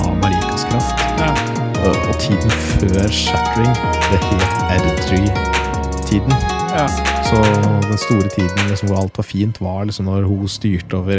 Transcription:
0.00 0.53 A#1 loud
0.00 4.74 A#2 medium
0.00 1.72 C#3 medium
0.00 1.72 G#3 medium
0.00 4.74 D#4 medium
0.00 0.41 F#4 medium
0.00 0.22 G#4 medium
0.00 1.17 A#4 medium
0.00 closed hi-hat medium
0.23 0.70 G#4 loud
0.23 0.58 G#5 loud
0.23 closed hi-hat medium
0.33 closed hi-hat medium
0.41 2.85 F#4 loud
0.41 closed hi-hat medium
0.52 0.67 C#3 loud
0.52 closed hi-hat medium
0.61 0.79 F#5 medium
0.61 closed hi-hat medium
0.66 0.79 A#1 loud
0.71 0.89 G#4 medium
0.71 closed hi-hat medium
0.80 1.16 A#1 loud
0.80 1.71 F5 medium
0.80 open hi-hat medium
0.89 3.17 G#4 medium
0.89 closed hi-hat medium
0.99 clap loud
0.99 closed hi-hat medium
1.08 closed hi-hat medium
1.17 1.38 A#1 loud
1.17 2.38 A#4 medium
1.17 closed hi-hat medium
1.28 closed hi-hat medium
1.37 1.55 A#2 loud
1.37 clap loud
1.37 closed hi-hat soft
1.47 closed hi-hat medium
1.56 1.74 A#2 loud
1.56 closed hi-hat medium
1.74 2.11 A#1 loud
1.74 1.93 D#2 loud
1.74 2.11 F#2 loud
1.74 4.75 D#3 medium
1.74 2.11 F3 loud
1.74 4.75 F3 medium
1.74 3.53 D#5 medium
1.74 2.10 D#5 loud
1.74 closed hi-hat medium
1.85 closed hi-hat medium
1.93 2.03 D#2 loud
1.93 3.85 C#5 medium
1.93 closed hi-hat medium
2.04 2.24 D#2 loud
2.04 closed hi-hat medium
2.13 closed hi-hat medium
2.23 2.31 D#3 loud
2.23 closed hi-hat medium
2.31 2.68 D#2 loud
2.31 3.32 B4 medium
2.41 closed hi-hat medium
2.50 clap loud
2.50 closed hi-hat medium
2.60 closed hi-hat medium
2.69 3.47 D#2 loud
2.69 closed hi-hat medium
2.80 closed hi-hat medium
2.89 closed hi-hat soft
2.94 closed hi-hat medium
2.99 closed hi-hat medium
3.03 closed hi-hat medium
3.07 closed hi-hat medium
3.26 3.74 A#4 loud
3.26 3.62 F#5 loud
3.26 closed hi-hat medium
3.37 closed hi-hat medium
3.45 3.82 C#2 loud
3.45 5.73 G#4 medium
3.45 closed hi-hat medium
3.55 closed hi-hat medium
3.64 3.82 F5 medium
3.64 closed hi-hat medium
3.74 3.93 A#4 medium
3.74 closed hi-hat medium
3.83 4.20 D#2 loud
3.83 4.37 D#5 medium
3.93 4.40 A#4 medium
3.93 closed hi-hat medium
4.02 clap loud
4.02 closed hi-hat medium
4.12 closed hi-hat medium
4.21 4.52 D#2 loud
4.21 6.49 F#4 medium
4.21 closed hi-hat medium
4.32 closed hi-hat medium
4.40 5.03 A#4 medium
4.40 4.58 G#5 medium
4.40 clap loud
4.40 closed hi-hat soft
4.45 closed hi-hat medium
4.50 4.59 A#2 loud
4.50 closed hi-hat medium
4.55 closed hi-hat medium
4.59 4.78 D#2 loud
4.59 4.77 F#5 loud
4.59 closed hi-hat medium
4.78 4.97 C#2 loud
4.78 5.14 C#2 loud
4.78 5.14 G#2 medium
4.78 7.79 C#3 medium
4.78 7.79 F#3 medium
4.78 5.14 F#3 loud
4.78 7.79 G#3 medium
4.78 7.79 F#4 medium
4.78 6.70 C#5 medium
4.78 5.14 F#5 loud
4.78 closed hi-hat medium
4.88 closed hi-hat medium
4.97 5.07 C#2 loud
4.97 5.41 B4 medium
4.97 closed hi-hat medium
5.07 5.34 C#2 loud
5.07 closed hi-hat medium
5.17 closed hi-hat medium
5.26 closed hi-hat medium
5.35 5.66 C#2 loud
5.35 7.25 A#4 medium
5.45 closed hi-hat medium
5.54 clap loud
5.54 closed hi-hat medium
5.64 5.73 B1 loud
5.64 closed hi-hat medium
5.73 6.61 C#2 loud
5.73 closed hi-hat medium
5.83 closed hi-hat medium
5.92 closed hi-hat medium
5.97 closed hi-hat medium
6.02 closed hi-hat medium
6.07 closed hi-hat medium
6.11 closed hi-hat medium
6.30 6.78 G#4 loud
6.30 6.66 G#5 loud
6.30 closed hi-hat medium
6.40 closed hi-hat medium
6.49 8.93 F#4 medium
6.49 closed hi-hat medium
6.59 6.75 F3 loud
6.59 closed hi-hat medium
6.68 6.86 F#5 medium
6.68 closed hi-hat medium
6.73 6.87 C#2 loud
6.78 6.97 G#4 medium
6.78 closed hi-hat medium
6.87 7.24 C#2 loud
6.87 7.78 F5 medium
6.87 open hi-hat medium
6.97 9.05 G#4 medium
6.97 closed hi-hat medium
7.06 clap loud
7.06 closed hi-hat medium
7.16 closed hi-hat medium
7.25 7.46 C#2 loud
7.25 8.45 A#4 medium
7.25 closed hi-hat medium
7.35 closed hi-hat medium
7.44 7.62 C#3 loud
7.44 clap loud
7.44 closed hi-hat soft
7.54 closed hi-hat medium
7.63 7.81 C#3 loud
7.63 closed hi-hat medium
7.82 9.05 D#5 medium
7.82 closed hi-hat medium
7.92 closed hi-hat medium
8.01 9.05 C#5 medium
8.01 closed hi-hat medium
8.11 closed hi-hat medium
8.20 closed hi-hat medium
8.30 closed hi-hat medium
8.39 9.05 B4 medium
8.49 closed hi-hat medium
8.58 clap loud
8.58 closed hi-hat medium
8.68 closed hi-hat medium
8.78 closed hi-hat medium
8.87 closed hi-hat medium
8.96 closed hi-hat soft
9.01 closed hi-hat medium

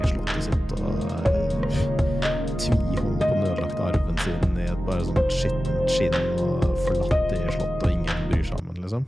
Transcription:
0.00 0.51 D#1 loud
0.00 3.17 C#3 medium
0.00 8.60 D#3 medium
0.00 7.07 G#3 medium
0.00 3.17 A#3 medium
0.00 1.24 D#4 medium
0.00 0.24 D#5 loud
0.00 kick medium
0.00 closed hi-hat medium
0.28 clap loud
0.28 closed hi-hat medium
0.52 0.99 D#1 loud
0.52 kick loud
0.52 closed hi-hat medium
0.77 closed hi-hat medium
1.01 closed hi-hat medium
1.09 closed hi-hat medium
1.18 closed hi-hat soft
1.25 1.96 D#1 loud
1.25 3.19 F4 medium
1.25 2.19 C#5 loud
1.25 kick loud
1.25 closed hi-hat medium
1.50 closed hi-hat medium
1.63 cross-stick medium
1.74 closed hi-hat medium
1.99 2.69 D#1 loud
1.99 kick medium
1.99 closed hi-hat medium
2.23 3.17 D#5 medium
2.23 clap loud
2.23 closed hi-hat medium
2.48 closed hi-hat medium
2.72 3.19 D#1 loud
2.72 kick medium
2.72 closed hi-hat medium
2.97 cross-stick medium
2.97 closed hi-hat medium
3.21 7.07 C3 medium
3.21 7.07 F3 medium
3.21 5.14 D#4 medium
3.21 4.14 D#5 loud
3.21 closed hi-hat medium
3.45 closed hi-hat medium
3.58 cross-stick medium
3.70 closed hi-hat medium
3.94 4.20 F1 loud
3.94 kick medium
3.94 closed hi-hat medium
4.18 4.42 D#1 loud
4.18 clap loud
4.18 closed hi-hat medium
4.43 5.13 F1 loud
4.43 kick loud
4.43 closed hi-hat medium
4.67 closed hi-hat medium
4.92 closed hi-hat medium
5.00 closed hi-hat medium
5.08 closed hi-hat soft
5.16 6.27 F1 loud
5.16 7.09 F4 medium
5.16 6.10 C5 loud
5.16 kick loud
5.16 closed hi-hat medium
5.41 closed hi-hat medium
5.65 closed hi-hat medium
5.89 closed hi-hat medium
6.13 7.07 C5 medium
6.13 clap loud
6.13 closed hi-hat medium
6.26 6.60 D#1 loud
6.38 closed hi-hat medium
6.62 7.09 F1 loud
6.62 kick medium
6.62 closed hi-hat medium
6.87 cross-stick medium
6.87 closed hi-hat medium
6.95 closed hi-hat medium
7.03 closed hi-hat soft
7.11 7.81 D#1 loud
7.11 8.60 C#3 medium
7.11 8.60 G#3 medium
7.11 8.60 A#3 medium
7.11 8.60 D#4 medium
7.11 8.05 D#5 loud
7.11 kick loud
7.11 closed hi-hat medium
7.36 closed hi-hat medium
7.49 cross-stick medium
7.60 closed hi-hat medium
7.84 8.31 D#1 loud
7.84 kick medium
7.84 closed hi-hat medium
8.09 clap loud
8.09 closed hi-hat medium
8.33 8.60 D#1 loud
8.33 kick loud
8.33 closed hi-hat medium

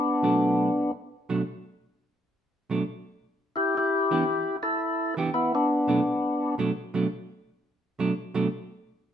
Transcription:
0.00 0.92 B3 medium
0.00 0.91 D4 medium
0.22 0.68 B2 medium
0.22 0.69 F#3 medium
0.22 0.69 A3 medium
0.22 0.69 D4 medium
1.29 1.41 B2 medium
1.29 1.41 F#3 medium
1.29 1.41 A3 medium
1.29 1.41 D4 medium
2.70 2.82 B2 soft
2.70 2.82 F#3 medium
2.70 2.82 A3 medium
2.70 2.82 D4 medium
3.56 3.75 E4 medium
3.56 3.77 G4 medium
3.77 4.56 E4 medium
3.77 4.57 G4 medium
4.11 4.23 E3 medium
4.11 4.23 B3 medium
4.11 4.23 D4 medium
4.11 4.24 G4 medium
4.63 5.14 E4 medium
4.63 5.14 A4 loud
5.17 5.29 E3 medium
5.17 5.29 B3 medium
5.17 5.29 D4 medium
5.17 5.29 G4 medium
5.34 5.53 B3 medium
5.34 5.55 E4 medium
5.55 6.55 B3 medium
5.55 6.55 D4 medium
5.87 5.99 B2 medium
5.87 6.00 F#3 medium
5.87 6.00 A3 medium
5.87 6.00 D4 medium
6.58 6.70 B2 medium
6.58 6.70 F#3 medium
6.58 6.70 A3 medium
6.58 6.71 D4 medium
6.94 7.05 B2 medium
6.94 7.06 F#3 medium
6.94 7.06 A3 medium
6.94 7.06 D4 medium
7.99 8.11 B2 medium
7.99 8.11 F#3 medium
7.99 8.11 A3 medium
7.99 8.11 D4 medium
8.34 8.46 B2 medium
8.34 8.46 F#3 medium
8.34 8.47 A3 medium
8.34 8.47 D4 medium

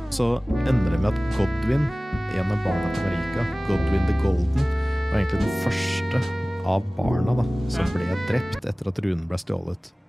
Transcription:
0.00 0.45 G1 medium
0.00 0.46 E3 soft
0.00 0.48 A#3 soft
0.00 0.48 C4 soft
0.00 0.50 D4 soft
0.00 0.20 G4 medium
0.00 0.51 G4 medium
0.00 0.49 F#5 soft
0.47 1.81 B1 medium
0.47 2.11 D3 soft
0.47 2.11 A3 soft
0.47 2.12 B3 soft
0.47 2.13 C#5 soft
0.47 brush sweep soft
0.53 1.00 D4 medium
0.53 2.13 F#4 soft
1.00 1.09 D4 soft
1.08 1.91 E4 medium
1.31 snare soft
1.31 hi-hat pedal soft
1.86 2.73 F#4 medium
1.86 muted upright bass stroke soft
2.13 3.71 G#1 medium
2.13 brush sweep soft
2.67 3.69 E3 medium
2.67 3.75 G#3 soft
2.67 3.75 B3 soft
2.67 3.75 C4 soft
2.67 3.75 F#5 medium
2.72 3.54 E4 medium
2.94 snare soft
2.94 hi-hat pedal soft
3.53 4.32 G4 medium
3.71 5.35 C#2 medium
3.71 5.33 E3 soft
3.71 5.36 G3 soft
3.76 5.40 B3 soft
3.76 5.41 C#4 soft
3.76 brush sweep soft
3.82 5.42 G4 soft
4.55 4.62 G#4 soft
4.55 snare soft
4.55 hi-hat pedal soft
4.60 5.45 A4 medium
5.35 7.02 E3 soft
5.35 7.03 G3 soft
5.39 7.00 F#2 medium
5.39 7.04 A#3 soft
5.39 7.06 C#4 soft
5.39 brush sweep soft
5.39 snare soft
5.43 7.07 F#4 soft
5.43 6.79 A#4 medium
6.22 snare soft
6.22 hi-hat pedal soft
7.00 8.59 D3 soft
7.00 8.59 A3 soft
7.00 brush sweep soft
7.04 7.82 B1 medium
7.04 8.59 C#3 soft
7.04 8.59 B3 soft
7.11 8.59 F#4 medium
7.74 7.96 G#4 medium
7.84 8.59 F#2 medium
7.84 snare soft
7.84 hi-hat pedal soft
7.94 8.15 A4 medium
8.13 8.35 B4 medium
8.33 8.56 A4 medium
8.55 8.59 C#5 medium

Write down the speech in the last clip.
Så ender det med at Godwin, en av barna til Marika, Godwin the Golden, var egentlig den første av barna da, som Ja. ble drept etter at runen ble stjålet.